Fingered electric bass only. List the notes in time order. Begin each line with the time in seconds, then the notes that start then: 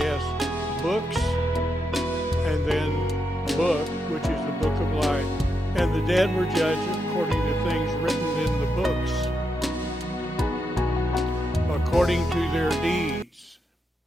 Already playing: E1
1.16 E1
2.32 E1
2.70 F#1
4.62 F#1
5.40 F#1
5.78 G#1
7.32 G#1
8.46 A#1
8.85 B1
10.77 B1
11.54 D#2
11.93 E1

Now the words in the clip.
has books and then book, which is the book of life. And the dead were judged according to things written in the books, according to their deeds.